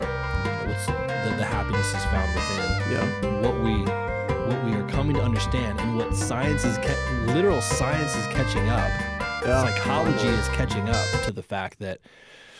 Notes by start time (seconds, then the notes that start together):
0.02 C2 G3 A#4, cowbell, high conga
0.23 high conga, low agogo
0.34 G2
0.45 A#3, cowbell, high conga, low agogo
0.66 G2 C5, high conga
0.88 C4 C5, cowbell, high conga, low conga, low agogo
0.99 C3
1.08 A#3 C5, cowbell, high conga
1.30 cowbell, high conga, low timbale, low agogo
1.51 C2 D4 A#4, cowbell, low agogo
1.73 G1 B4, cowbell, high conga, low agogo
1.94 G3 B4, cowbell, high conga
2.05 D2
2.15 D5, cowbell, high conga, low agogo
2.36 D2 D4 D#5, cowbell, high conga, low agogo
2.58 F5, cowbell, high conga
2.69 G2
2.79 B3 D5, high conga
3.01 cowbell, high conga, low timbale, low agogo
3.22 B1 C4 G4, high conga, low agogo
3.43 C2 G3 G4, cowbell, high conga
3.66 high conga, low agogo
3.76 G2
3.86 A#3 A#4, cowbell, high conga, low agogo
4.08 G2 C5, high conga
4.29 C4 G4, cowbell, high conga, low conga, low agogo
4.40 C3
4.51 A#3, cowbell, high conga
4.72 cowbell, high conga, low timbale, low agogo
4.93 G#1 D4, cowbell, high conga, low agogo
5.14 G1, cowbell, high conga, low agogo
5.36 G3, cowbell, high conga
5.47 D2
5.57 cowbell, high conga, low agogo
5.78 D2 D4, cowbell, high conga, low agogo
6.00 cowbell, high conga
6.10 G2
6.21 F1 B3, high conga, high timbale
6.42 G1 B4, cowbell, high conga, low agogo
6.64 B1 C4, high conga, low timbale, low agogo
6.85 C2 G3 D5, cowbell, high conga, maracas
7.06 high conga, low agogo, maracas
7.17 G2
7.28 A#3 D5, cowbell, high conga, low agogo, maracas
7.49 G2 D#5, high conga, maracas
7.70 C4, cowbell, high conga, low conga, low agogo, maracas
7.81 C3
7.92 A#3 D#5, cowbell, high conga, low conga, maracas
8.14 cowbell, high conga, low agogo, maracas
8.35 G#1 D4 C5, cowbell, low agogo, maracas
8.56 G1 D5, cowbell, high conga, low agogo, maracas
8.77 G3 D5, cowbell, high conga, maracas
8.88 D2
8.99 cowbell, high conga, low agogo, maracas
9.20 D2 D4 F5, cowbell, high conga, low agogo, maracas
9.42 G5, cowbell, high conga, maracas
9.53 G2
9.63 B3 F5, high conga, maracas
9.84 G4, cowbell, high conga, low timbale, low agogo, maracas
10.06 B1 C4 A#4, high conga, low agogo, maracas
10.27 C2 G3, cowbell, high conga, maracas
10.49 high conga, low agogo, maracas
10.60 G2
10.70 A#3, cowbell, high conga, low agogo, maracas
10.92 G2 C5, high conga, maracas
11.13 C4, cowbell, high conga, low conga, low agogo, maracas
11.24 C3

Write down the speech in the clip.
you know, what's the, the happiness is found within yeah. what we what we are coming to understand and what science is ca- literal science is catching up Yeah, psychology finally. is catching up to the fact that